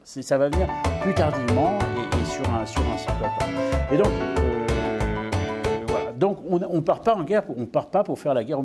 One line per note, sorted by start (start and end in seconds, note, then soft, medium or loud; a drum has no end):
0.52 0.68 D2 medium
0.52 0.83 D3 medium
0.52 0.62 D5 loud
0.52 0.62 F#5 loud
0.52 0.62 A5 loud
0.52 cajon bass loud
0.52 cajon slap soft
0.67 0.78 D5 loud
0.67 0.78 F#5 medium
0.67 0.79 A5 loud
0.67 0.84 A5 medium
0.67 muted upright bass stroke medium
0.67 cajon slap soft
0.84 1.00 E2 medium
0.84 1.00 D3 medium
0.84 1.00 A3 medium
0.84 1.01 D4 medium
0.84 1.00 F#4 medium
0.84 0.94 D5 medium
0.84 1.00 E5 medium
0.84 0.94 F#5 medium
0.84 0.94 A5 medium
0.84 cajon bass medium
0.84 cajon slap loud
0.99 1.17 D4 soft
0.99 1.16 F#4 medium
0.99 1.09 D5 medium
0.99 1.17 D5 medium
0.99 1.10 F#5 medium
0.99 1.10 A5 medium
0.99 muted upright bass stroke medium
0.99 cajon slap soft
1.09 cajon slap soft
1.15 1.32 F#2 medium
1.15 1.77 A2 medium
1.15 1.26 D5 medium
1.15 1.32 E5 medium
1.15 1.26 F#5 medium
1.15 1.26 A5 medium
1.15 cajon bass loud
1.15 cajon slap soft
1.31 1.41 D5 medium
1.31 1.48 D5 loud
1.31 1.42 F#5 medium
1.31 1.42 B5 medium
1.31 muted upright bass stroke medium
1.31 cajon slap soft
1.47 1.64 G2 medium
1.47 1.64 D3 medium
1.47 1.64 A3 medium
1.47 1.64 D4 medium
1.47 1.63 F#4 medium
1.47 1.65 A4 medium
1.47 1.58 D5 medium
1.47 1.58 F#5 medium
1.47 1.58 A5 loud
1.47 cajon bass medium
1.47 cajon slap loud
1.63 1.81 D4 medium
1.63 1.79 F#4 medium
1.63 1.80 F#4 medium
1.63 1.73 D5 medium
1.63 1.74 F#5 medium
1.63 1.74 B5 medium
1.63 muted upright bass stroke medium
1.63 cajon slap soft
1.72 cajon slap soft
1.79 1.96 A2 medium
1.79 2.11 D3 medium
1.79 2.43 F#4 loud
1.79 1.89 D5 loud
1.79 1.90 F#5 medium
1.79 1.90 A5 loud
1.79 cajon bass loud
1.79 cajon slap soft
1.95 2.05 D5 loud
1.95 2.06 F#5 loud
1.95 2.06 B5 loud
1.95 muted upright bass stroke medium
1.95 cajon slap soft
2.11 2.28 E2 loud
2.11 2.28 D3 loud
2.11 2.28 A3 medium
2.11 2.28 D4 loud
2.11 2.27 F#4 loud
2.11 2.21 D5 medium
2.11 2.22 F#5 medium
2.11 2.22 B5 medium
2.11 cajon bass medium
2.11 cajon slap loud
2.27 2.44 D4 medium
2.27 2.43 F#4 medium
2.27 2.37 D5 medium
2.27 2.38 F#5 medium
2.27 2.38 B5 medium
2.27 muted upright bass stroke medium
2.43 2.60 F#2 medium
2.43 3.05 A2 medium
2.43 2.53 D5 medium
2.43 2.54 F#5 medium
2.43 2.54 A5 loud
2.43 cajon bass loud
2.43 cajon slap soft
2.59 2.69 D5 medium
2.59 2.70 F#5 medium
2.59 2.70 A5 loud
2.59 muted upright bass stroke medium
2.59 cajon slap soft
2.75 2.92 D2 medium
2.75 2.92 D3 medium
2.75 2.92 A3 medium
2.75 2.92 D4 loud
2.75 2.91 F#4 medium
2.75 2.85 D5 loud
2.75 2.86 F#5 loud
2.75 2.86 B5 loud
2.75 cajon bass medium
2.75 cajon slap loud
2.91 3.08 D4 medium
2.91 3.08 F#4 medium
2.91 3.01 D5 medium
2.91 3.02 F#5 medium
2.91 3.02 A5 medium
2.91 muted upright bass stroke medium
2.91 cajon slap soft
3.07 3.24 A1 medium
3.07 3.69 A2 medium
3.07 3.17 C#5 loud
3.07 3.17 E5 loud
3.07 3.18 A5 loud
3.07 cajon bass loud
3.07 cajon slap soft
3.23 3.33 C#5 loud
3.23 3.34 E5 medium
3.23 3.40 A5 loud
3.23 3.34 A5 loud
3.23 cajon slap soft
3.40 3.55 B1 loud
3.40 3.56 E3 loud
3.40 3.56 G3 medium
3.40 3.56 C#4 loud
3.40 3.55 E4 loud
3.40 3.50 C#5 medium
3.40 3.50 E5 medium
3.40 3.56 E5 loud
3.40 3.50 A5 medium
3.40 cajon bass medium
3.40 cajon slap loud
3.56 3.72 C#4 soft
3.56 3.72 E4 medium
3.56 3.72 C5 loud
3.56 3.66 C#5 medium
3.56 3.66 E5 medium
3.56 3.66 A5 medium
3.56 muted upright bass stroke soft
3.56 cajon slap soft
3.72 3.88 C#2 medium
3.72 4.33 E2 medium
3.72 3.82 C#5 medium
3.72 3.82 E5 medium
3.72 3.88 E5 loud
3.72 3.82 A5 medium
3.72 cajon bass loud
3.72 cajon slap soft
3.87 4.04 C5 loud
3.87 3.97 C#5 medium
3.87 3.98 E5 medium
3.87 3.98 G5 medium
3.87 muted upright bass stroke medium
3.87 cajon slap soft
4.03 4.20 A1 medium
4.03 4.35 E3 medium
4.03 4.35 G3 medium
4.03 4.35 C#4 loud
4.03 4.36 E4 medium
4.03 4.20 A4 medium
4.03 4.13 C#5 medium
4.03 4.14 E5 medium
4.03 4.14 B5 loud
4.03 cajon bass medium
4.03 cajon slap loud
4.19 4.36 F#4 loud
4.19 4.29 C#5 medium
4.19 4.30 E5 medium
4.19 4.30 A5 medium
4.19 muted upright bass stroke medium
4.19 cajon slap soft
4.29 cajon slap soft
4.35 4.52 D2 medium
4.35 4.68 D3 medium
4.35 4.99 A4 loud
4.35 4.45 D5 loud
4.35 4.46 F#5 medium
4.35 4.46 A5 loud
4.35 cajon bass loud
4.35 cajon slap soft
4.52 4.62 D5 loud
4.52 4.62 F#5 medium
4.52 4.62 A5 loud
4.52 cajon slap soft
4.67 4.84 B1 medium
4.67 4.84 D3 loud
4.67 4.84 A3 loud
4.67 4.85 D4 loud
4.67 4.84 F#4 loud
4.67 4.77 D5 medium
4.67 4.78 F#5 medium
4.67 4.78 A5 medium
4.67 cajon bass medium
4.67 cajon slap loud
4.83 5.01 D4 soft
4.83 5.00 F#4 medium
4.83 4.93 D5 medium
4.83 4.94 F#5 medium
4.83 4.94 A5 medium
4.83 muted upright bass stroke medium
4.83 cajon slap soft
4.93 cajon slap soft
5.00 5.16 A1 medium
5.00 5.62 A2 medium
5.00 5.10 D5 medium
5.00 5.10 F#5 medium
5.00 5.10 A5 loud
5.00 cajon bass loud
5.00 cajon slap soft
5.15 5.25 D5 medium
5.15 5.26 F#5 medium
5.15 5.26 B5 loud
5.15 muted upright bass stroke medium
5.15 cajon slap soft
5.32 5.48 F#2 medium
5.32 5.48 D3 medium
5.32 5.48 A3 medium
5.32 5.48 D4 loud
5.32 5.47 F#4 loud
5.32 5.42 D5 loud
5.32 5.42 F#5 loud
5.32 5.42 A5 loud
5.32 cajon bass medium
5.32 cajon slap loud
5.47 5.63 D4 soft
5.47 5.64 F#4 medium
5.47 5.57 D5 medium
5.47 5.58 F#5 medium
5.47 5.58 B5 medium
5.47 muted upright bass stroke medium
5.64 5.73 D2 medium
5.64 5.74 D3 medium
5.64 5.74 A3 medium
5.64 5.74 D4 medium
5.64 5.74 F#4 medium
5.64 5.74 A4 medium
5.64 5.73 D5 medium
5.64 5.73 F#5 medium
5.64 5.73 A5 medium
5.64 cajon bass loud
5.64 cajon slap medium
5.88 6.03 D2 medium
5.88 6.01 D3 medium
5.88 6.01 A3 loud
5.88 6.01 D4 medium
5.88 6.01 F#4 medium
5.88 6.04 A4 medium
5.88 6.03 D5 medium
5.88 6.03 F#5 medium
5.88 6.03 A5 medium
5.88 cajon bass loud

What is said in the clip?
Ça va venir plus tardivement et, sur, un, sur un certain temps. Et donc, euh, euh, voilà. Donc, on ne part pas en guerre, on part pas pour faire la guerre aux